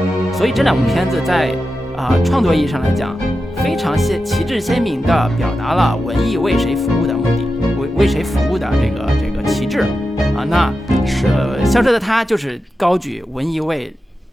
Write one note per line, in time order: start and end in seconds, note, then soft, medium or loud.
0.00 0.51 F#2 soft
0.00 0.51 F#2 medium
0.00 0.51 C#4 soft
0.00 0.50 F#4 soft
0.00 0.54 F#4 soft
0.00 1.89 A#4 soft
0.00 0.51 D#5 soft
0.52 2.06 C2 soft
0.52 1.89 C3 soft
0.52 1.88 C4 soft
0.52 1.85 G4 soft
0.52 1.89 E5 soft
1.33 2.06 G4 soft
1.33 2.06 E5 soft
2.09 2.17 F1 soft
2.09 2.17 F2 medium
2.09 5.01 F2 soft
2.09 5.01 G#3 medium
2.09 2.18 G#4 soft
2.09 5.02 G#4 medium
2.09 2.18 C5 soft
2.09 2.18 G5 soft
2.46 2.55 F1 soft
2.46 2.56 F2 soft
2.46 2.57 G#4 soft
2.46 2.54 C5 soft
2.46 2.55 G5 soft
2.83 2.92 F1 soft
2.83 2.93 F2 medium
2.83 4.02 G#3 soft
2.83 2.93 G#4 soft
2.83 2.92 C5 soft
2.83 2.92 G5 soft
3.20 3.30 F1 soft
3.20 3.29 F2 soft
3.20 3.30 G#4 soft
3.20 3.29 C5 soft
3.20 3.28 G5 soft
3.57 3.67 F1 soft
3.57 3.66 F2 medium
3.57 3.65 G#4 soft
3.57 5.01 C5 soft
3.57 3.66 C5 soft
3.57 5.01 G5 soft
3.57 3.66 G5 soft
3.94 4.04 F1 soft
3.94 4.02 F2 soft
3.94 4.03 G#4 soft
3.94 4.05 C5 soft
3.94 4.02 G5 soft
4.31 4.41 F1 soft
4.31 4.39 F2 soft
4.31 4.39 G#4 soft
4.31 4.40 C5 soft
4.31 4.39 G5 soft
4.68 4.76 F1 soft
4.68 4.76 F2 medium
4.68 4.76 G#4 soft
4.68 4.77 C5 soft
4.68 4.76 G5 soft
5.03 7.95 A#1 soft
5.03 5.13 A#1 soft
5.03 5.12 A#2 medium
5.03 7.95 C#4 medium
5.03 5.12 F4 soft
5.03 7.95 F4 medium
5.03 5.11 A#4 soft
5.03 5.15 C#5 soft
5.41 5.49 A#1 soft
5.41 5.49 A#2 soft
5.41 5.49 F4 soft
5.41 5.49 A#4 soft
5.41 5.51 C#5 soft
5.77 5.86 A#1 soft
5.77 5.85 A#2 medium
5.77 6.95 C#4 soft
5.77 5.86 F4 soft
5.77 5.87 A#4 soft
5.77 5.89 C#5 soft
6.14 6.22 A#1 soft
6.14 6.22 A#2 soft
6.14 6.22 F4 soft
6.14 6.25 A#4 soft
6.14 6.23 C#5 soft
6.50 6.58 A#1 soft
6.50 6.58 A#2 medium
6.50 6.59 F4 soft
6.50 7.95 F4 soft
6.50 7.95 A#4 soft
6.50 6.62 A#4 soft
6.50 6.60 C#5 soft
6.87 6.95 A#1 medium
6.87 6.95 A#2 soft
6.87 6.96 F4 soft
6.87 6.98 A#4 soft
6.87 6.98 C#5 soft
7.24 7.32 A#1 soft
7.24 7.33 A#2 soft
7.24 7.33 F4 medium
7.24 7.34 A#4 soft
7.24 7.34 C#5 soft
7.59 7.67 A#1 soft
7.59 7.69 A#2 soft
7.59 7.71 F4 soft
7.59 7.69 A#4 soft
7.59 7.71 C#5 soft
7.96 8.04 C#2 soft
7.96 10.86 C#2 medium
7.96 8.05 C#3 medium
7.96 10.73 G#3 medium
7.96 8.08 D#4 soft
7.96 8.07 G#4 soft
7.96 8.08 D#5 soft
8.01 10.73 D#4 medium
8.34 8.42 C#2 soft
8.34 8.42 C#3 medium
8.34 8.43 D#4 soft
8.34 8.44 G#4 soft
8.34 8.45 D#5 soft
8.71 8.79 C#2 medium
8.71 8.79 C#3 medium
8.71 9.89 C#4 soft
8.71 8.80 D#4 soft
8.71 8.79 G#4 soft
8.71 8.81 D#5 soft
9.08 9.16 C#2 medium
9.08 9.16 C#3 soft
9.08 9.16 D#4 soft
9.08 9.17 G#4 soft
9.08 9.17 D#5 soft
9.44 9.53 C#2 medium
9.44 9.53 C#3 medium
9.44 9.54 D#4 soft
9.44 10.86 D#4 soft
9.44 9.52 G#4 medium
9.44 10.87 G#4 soft
9.44 9.54 D#5 soft
9.81 9.90 C#2 medium
9.81 9.89 C#3 soft
9.81 9.90 D#4 soft
9.81 9.89 G#4 soft
9.81 9.89 D#5 soft
10.17 10.27 C#2 medium
10.17 10.26 C#3 medium
10.17 10.27 D#4 medium
10.17 10.25 G#4 soft
10.17 10.27 D#5 medium
10.53 10.62 C#2 medium
10.53 10.61 C#3 medium
10.53 10.62 D#4 soft
10.53 10.62 G#4 soft
10.53 10.62 D#5 medium
10.89 10.97 C2 medium
10.89 11.87 C2 medium
10.89 10.98 C3 medium
10.89 11.87 G#3 medium
10.89 10.98 F4 soft
10.89 11.87 F4 medium
10.89 10.98 G#4 medium
10.89 10.98 C5 medium
11.25 11.33 C2 medium
11.25 11.34 C3 medium
11.25 11.34 F4 soft
11.25 11.33 G#4 soft
11.25 11.33 C5 medium
11.60 11.68 C2 medium
11.60 11.70 C3 medium
11.60 11.87 G#3 soft
11.60 11.70 F4 medium
11.60 11.69 G#4 soft
11.60 11.68 C5 soft